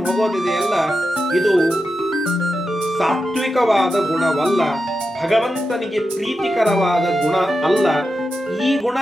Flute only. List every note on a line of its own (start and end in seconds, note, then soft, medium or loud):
0.06 0.35 A#5 medium
0.33 0.90 D6 loud
0.88 1.18 F6 loud
1.17 1.32 E6 loud
1.30 1.57 G6 loud
1.58 1.70 G6 medium
1.71 1.84 E6 loud
1.85 2.14 E6 medium
2.13 2.27 G6 loud
2.25 2.39 F6 loud
2.39 2.55 F6 medium
2.53 2.69 E6 medium
2.67 3.11 D6 medium
3.09 3.23 C6 medium
3.24 3.49 C6 medium
3.93 4.21 E6 loud
4.19 4.35 F6 loud
4.34 4.48 E6 medium
4.46 4.61 D6 loud
4.60 4.74 C6 medium
4.73 5.28 A#5 medium
6.38 6.44 G5 medium
6.43 6.64 F5 medium
6.65 6.91 G5 loud
6.93 7.44 F5 loud
7.47 8.04 D5 medium
8.02 8.29 C5 medium
8.30 8.60 C5 medium
8.59 8.80 D5 medium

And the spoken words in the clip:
ಹೋಗೋದಿದೆಯಲ್ಲ ಇದು ಸಾತ್ವಿಕವಾದ ಗುಣವಲ್ಲ, ಭಗವಂತನಿಗೆ ಪ್ರೀತಿಕರವಾದ ಗುಣ ಅಲ್ಲ. ಈ ಗುಣ